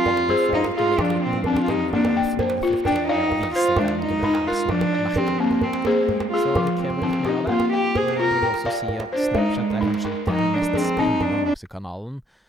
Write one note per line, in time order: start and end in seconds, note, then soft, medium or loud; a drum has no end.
0.00 0.30 C4 medium
0.00 0.53 F4 loud
0.00 0.30 G4 medium
0.06 0.76 D5 medium
0.06 djembe bass medium
0.17 djembe slap medium
0.29 0.76 G#4 medium
0.29 0.99 C5 medium
0.29 djembe slap soft
0.29 djembe tone medium
0.53 0.64 D#4 medium
0.53 djembe slap soft
0.53 djembe bass medium
0.64 djembe slap medium
0.64 djembe tone medium
0.76 1.02 F4 medium
0.76 1.46 G#4 medium
0.99 1.46 F3 medium
0.99 1.22 D4 medium
0.99 djembe tone medium
0.99 djembe bass medium
1.10 djembe slap medium
1.23 1.44 C4 medium
1.33 djembe tone medium
1.44 1.92 C4 medium
1.44 1.61 D4 medium
1.44 djembe bass medium
1.56 djembe slap medium
1.61 1.71 F4 medium
1.68 1.92 D#4 medium
1.68 2.16 G4 medium
1.68 djembe tone medium
1.93 2.39 A#3 medium
1.93 2.14 D4 medium
1.93 djembe slap soft
1.93 djembe bass medium
2.05 djembe slap medium
2.05 djembe tone soft
2.16 2.85 G5 medium
2.16 djembe slap soft
2.39 3.08 C5 medium
2.39 djembe tone medium
2.39 djembe bass medium
2.50 djembe slap medium
2.63 3.08 F4 medium
2.73 djembe tone medium
2.84 3.06 D4 medium
2.84 3.55 G5 medium
2.84 djembe bass medium
2.96 djembe slap medium
3.07 3.51 D#4 loud
3.07 3.32 D5 medium
3.07 3.55 F5 medium
3.07 djembe slap soft
3.32 djembe slap soft
3.32 djembe bass medium
3.43 djembe slap medium
3.43 djembe tone medium
3.55 3.80 F4 loud
3.55 4.24 C5 medium
3.77 4.24 G#3 medium
3.77 4.01 D4 medium
3.77 djembe tone medium
3.77 djembe bass medium
3.88 djembe slap medium
4.02 4.48 D#4 loud
4.11 djembe tone medium
4.23 4.70 D#4 medium
4.23 djembe bass medium
4.35 djembe slap medium
4.47 4.71 F4 medium
4.47 4.94 A#4 medium
4.69 5.17 F3 medium
4.69 5.18 D4 medium
4.69 djembe slap soft
4.69 djembe bass medium
4.81 djembe slap medium
4.81 djembe tone medium
4.93 5.63 D5 medium
4.93 djembe slap soft
5.16 5.42 C4 medium
5.16 5.87 G4 medium
5.16 djembe bass medium
5.28 djembe slap medium
5.40 5.65 A#3 medium
5.40 5.86 C4 medium
5.51 djembe tone medium
5.61 5.88 C4 medium
5.61 djembe bass medium
5.73 djembe slap medium
5.85 6.01 A#3 medium
5.85 6.32 G#4 medium
5.85 6.56 C5 medium
5.85 djembe tone medium
6.02 6.10 A#3 medium
6.09 6.32 G#3 medium
6.09 djembe slap soft
6.09 djembe bass medium
6.20 djembe slap medium
6.20 djembe tone medium
6.32 6.54 F4 medium
6.32 7.03 G#4 medium
6.55 7.03 F3 medium
6.55 djembe tone medium
6.55 djembe bass medium
6.67 djembe slap medium
6.79 7.29 C4 medium
6.90 djembe tone soft
7.02 7.49 C4 medium
7.02 djembe bass medium
7.13 djembe slap medium
7.24 7.49 D#4 medium
7.24 7.72 G4 medium
7.24 djembe tone medium
7.47 7.96 A#3 medium
7.47 7.71 F4 medium
7.47 djembe bass medium
7.60 djembe slap medium
7.60 djembe tone soft
7.73 7.99 G4 loud
7.73 8.42 G5 medium
7.73 djembe slap soft
7.84 djembe slap soft
7.95 8.19 G#4 medium
7.95 8.65 C5 medium
7.95 djembe slap soft
7.95 djembe tone medium
7.95 djembe bass medium
8.08 djembe slap soft
8.19 8.65 F4 medium
8.19 8.63 A#4 loud
8.19 djembe slap soft
8.31 djembe slap soft
8.31 djembe tone medium
8.42 9.12 G5 medium
8.42 djembe bass medium
8.54 djembe slap soft
8.65 8.89 D5 medium
8.65 9.12 F5 medium
8.65 djembe tone medium
8.88 djembe bass medium
9.00 djembe slap soft
9.00 djembe tone medium
9.12 9.39 D4 medium
9.12 9.82 C5 medium
9.23 djembe slap soft
9.35 9.81 G#3 medium
9.35 9.59 D#4 medium
9.35 djembe slap soft
9.35 djembe tone medium
9.35 djembe bass medium
9.59 10.25 G#3 medium
9.59 djembe slap soft
9.70 djembe tone medium
9.81 10.28 D#4 medium
9.81 djembe slap soft
9.81 djembe bass medium
9.94 djembe slap soft
10.04 10.51 A#4 medium
10.04 djembe tone medium
10.16 djembe slap soft
10.27 10.74 F3 medium
10.27 10.55 D#4 loud
10.27 djembe tone medium
10.27 djembe bass medium
10.38 djembe slap soft
10.54 10.79 D4 medium
10.62 djembe tone soft
10.74 11.01 C4 loud
10.74 11.44 G#4 medium
10.74 djembe bass medium
10.85 djembe slap soft
10.97 11.45 C4 medium
10.97 11.24 D#4 loud
10.97 djembe slap soft
10.97 djembe tone medium
11.20 11.45 D4 medium
11.20 djembe slap soft
11.20 djembe bass medium
11.32 djembe tone soft
11.45 11.54 D4 loud